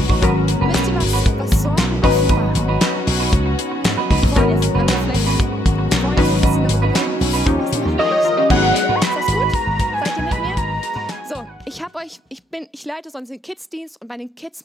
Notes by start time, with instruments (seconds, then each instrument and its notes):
Already playing: analog polysynth F#3 C#4 D#4 B4, string section B3 C#4 F#4
0.09 slap bass A1, clean electric guitar D#4 F#4 C#5, kick
0.22 slap bass G#1, analog polysynth F#3 B3 C#4 A#4, string section G#3 B3, clean electric guitar C#4 F#4 B4, kick, closed hi-hat
0.36 muted clean electric guitar stroke
0.48 muted clean electric guitar stroke, closed hi-hat
0.61 slap bass F#1, clean electric guitar C#4 F#4 B4
0.74 slap bass B1, clean electric guitar C#4 F#4 B4, snare, clap, closed hi-hat
0.87 muted clean electric guitar stroke
1.00 slap bass G#1, muted clean electric guitar stroke, open hi-hat
1.13 clean electric guitar C#4 F#4 B4
1.26 slap bass G#2, muted clean electric guitar stroke, kick, closed hi-hat
1.39 muted clean electric guitar stroke
1.52 slap bass G#1, kick, closed hi-hat
1.65 muted clean electric guitar stroke
1.78 slap bass B1, muted clean electric guitar stroke, snare, clap, closed hi-hat
1.91 muted clean electric guitar stroke
2.03 slap bass G#1, analog polysynth F#3 C#4 D#4 B4, string section C#4 F#4, clean electric guitar D#4 F#4 B4, kick, open hi-hat
2.16 clean electric guitar D#4 F#4 B4
2.29 slap bass G#1, clean electric guitar D#4 F#4 B4, kick, closed hi-hat
2.42 muted clean electric guitar stroke
2.55 slap bass G#1, muted clean electric guitar stroke, closed hi-hat
2.68 clean electric guitar D#4 F#4 B4
2.81 clean electric guitar D#4 F#4 B4, snare, clap, closed hi-hat
2.94 muted clean electric guitar stroke
3.07 slap bass B1, muted clean electric guitar stroke, open hi-hat
3.20 clean electric guitar D#4 F#4 B4
3.33 slap bass C#2, muted clean electric guitar stroke, kick, closed hi-hat
3.46 muted clean electric guitar stroke
3.59 closed hi-hat
3.72 muted clean electric guitar stroke
3.84 slap bass G#2, muted clean electric guitar stroke, snare, clap, closed hi-hat
3.97 clean electric guitar D#4 F#4 B4
4.10 slap bass C#2, clean electric guitar D#4 F#4 B4, kick, open hi-hat
4.23 slap bass A1, muted clean electric guitar stroke, kick
4.36 slap bass G#1, analog polysynth F#3 B3 C#4 A#4, string section G#3 F#4, clean electric guitar C#4 F#4 B4, kick, closed hi-hat
4.49 muted clean electric guitar stroke
4.62 muted clean electric guitar stroke, closed hi-hat
4.75 slap bass F#1, clean electric guitar C#4 F#4 B4
4.88 slap bass B1, clean electric guitar C#4 F#4 B4, snare, clap, closed hi-hat
5.01 muted clean electric guitar stroke
5.14 slap bass G#1, muted clean electric guitar stroke, open hi-hat
5.26 clean electric guitar C#4 F#4 B4
5.39 slap bass G#2, muted clean electric guitar stroke, kick, closed hi-hat
5.52 muted clean electric guitar stroke
5.66 slap bass G#1, kick, closed hi-hat
5.78 muted clean electric guitar stroke
5.91 slap bass B1, muted clean electric guitar stroke, snare, clap, closed hi-hat
6.04 muted clean electric guitar stroke
6.17 slap bass G#1, analog polysynth F#3 C#4 D#4 B4, string section C#4, clean electric guitar D#4 F#4 B4, kick, open hi-hat
6.30 clean electric guitar D#4 F#4 B4
6.43 slap bass G#1, clean electric guitar D#4 F#4 B4, kick, closed hi-hat
6.56 muted clean electric guitar stroke
6.69 slap bass G#1, muted clean electric guitar stroke, closed hi-hat
6.82 clean electric guitar D#4 F#4 B4
6.95 clean electric guitar D#4 F#4 B4, snare, clap, closed hi-hat
7.08 muted clean electric guitar stroke
7.21 slap bass B1, muted clean electric guitar stroke, open hi-hat
7.33 clean electric guitar D#4 F#4 B4
7.46 slap bass D#2, string section D#3 F4 G4, analog polysynth F3 C#4 D#4 G4, muted clean electric guitar stroke, kick, closed hi-hat
7.59 muted clean electric guitar stroke
7.72 slap bass A#2, closed hi-hat
7.85 slap bass D#2, muted clean electric guitar stroke
7.98 clean electric guitar F4 G4 C#5, analog polysynth A#4 D#5, analog synth lead D#5
8.11 analog polysynth G4 C#5, muted clean electric guitar stroke
8.24 analog polysynth F4 A#4, muted clean electric guitar stroke
8.37 analog polysynth C#4 G4, clean electric guitar F4 G4 D#5
8.49 slap bass G#1, analog polysynth F#3 B3 D#4 G#4, string section G#3 F#4 B4, clean electric guitar D#4 F#4 B4, analog synth lead F#5, kick, crash
8.63 muted clean electric guitar stroke
8.76 muted clean electric guitar stroke, closed hi-hat
8.89 slap bass G#2, clean electric guitar D#4 F#4 B4
8.95 analog synth lead C#6
9.02 clean electric guitar D#4 F#4 B4, analog synth lead B5, snare, clap, closed hi-hat
9.15 muted clean electric guitar stroke
9.28 slap bass G#1, muted clean electric guitar stroke, closed hi-hat
9.41 clean electric guitar D#4 F#4 B4
9.54 analog synth lead A#5, muted clean electric guitar stroke, kick, closed hi-hat
9.67 slap bass G#1, muted clean electric guitar stroke
9.80 slap bass G#2, kick, closed hi-hat
9.93 analog synth lead G#5, muted clean electric guitar stroke
10.05 muted clean electric guitar stroke, snare, clap, closed hi-hat
10.18 slap bass B1, muted clean electric guitar stroke
10.31 slap bass A#1, clean electric guitar D#4 F#4 B4, analog synth lead B5, kick, closed hi-hat
10.44 slap bass A1, clean electric guitar D#4 F#4 B4
10.57 slap bass G#1, clean electric guitar D#4 F#4 B4, string section F#4, analog synth lead A#5, kick, closed hi-hat
10.70 muted clean electric guitar stroke
10.83 muted clean electric guitar stroke, closed hi-hat
10.96 slap bass G#2, clean electric guitar D#4 F#4 B4
11.09 clean electric guitar D#4 F#4 B4, analog synth lead G#5, snare, clap, closed hi-hat
11.22 muted clean electric guitar stroke
11.35 slap bass G#1, muted clean electric guitar stroke, closed hi-hat
11.47 clean electric guitar D#4 F#4 B4, analog synth lead F#5
11.60 muted clean electric guitar stroke, kick, snare
11.73 slap bass G#1, muted clean electric guitar stroke, snare
11.86 slap bass G#2, snare
11.99 muted clean electric guitar stroke, snare
12.12 clean electric guitar D#4 F#4 B4, snare
12.25 slap bass B1, muted clean electric guitar stroke, snare
12.38 slap bass A#1, muted clean electric guitar stroke, snare
12.51 slap bass A1, clean electric guitar D#4 F#4 C#5, snare